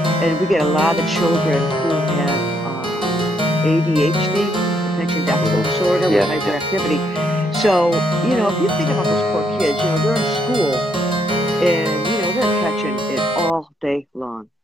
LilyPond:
<<
  \new Staff \with { instrumentName = "Harpsichord" } { \time 6/8 \key bes \minor \tempo 4. = 53 c''4 bes'8 aes'4. | bes'8. aes'16 ges'16 aes'16 bes'8. c''16 bes'16 aes'16 | a'8. bes'16 c''16 a'16 bes'16 aes'16 ges'16 f'16 aes'16 bes'16 | aes'4 f''8 ees''4 ges''8 |
ees''8. f''16 ges''16 ees''16 f''16 ges''16 f''16 ees''16 des''16 c''16 | bes'16 aes'16 bes'16 c''16 des''16 bes'16 c''8. des''16 ees''16 c''16 | }
  \new Staff \with { instrumentName = "Harpsichord" } { \clef bass \time 6/8 \key bes \minor e8. f16 g16 e16 f16 ees16 des16 c16 ees16 f16 | bes,4 f8 ees4 ges8 | f4 ees8 des4. | f8 ees8 d8 ees16 f16 ges16 f16 ees16 des16 |
aes,4 ees8 des4 f8 | des4 bes8 aes4 c'8 | }
>>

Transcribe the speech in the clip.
and we get a lot of children who have uh, ADHD, attention deficit mm-hmm. disorder, with hyperactivity. So, you know, if you think about those poor kids, you know, they're in school and you know they're catching it all day long